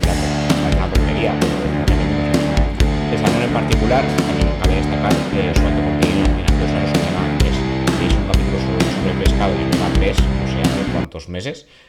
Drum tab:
CC |x---x---x---x---|x---x---x---x---|x---x---x---x---|x---x---x---x---|
SD |----o-------o---|----o-------o---|---oo-------o---|----o-------o---|
BD |o-----o-o-------|o-----o-o-------|o-----o-o-------|o-----o-o-------|

CC |x---x---x---x---|x---x---x---x---|
SD |----o-------o---|----o-------o---|
BD |o-----o-o-------|o-----o-o-------|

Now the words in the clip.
plato. Parece una tontería, pero mucha gente no se fija. El salmón en particular, también cabe destacar eh, su alto contenido en ácidos grasos omega 3. Tenéis un capítulo sobre el pescado y omega 3, no sé hace cuántos meses,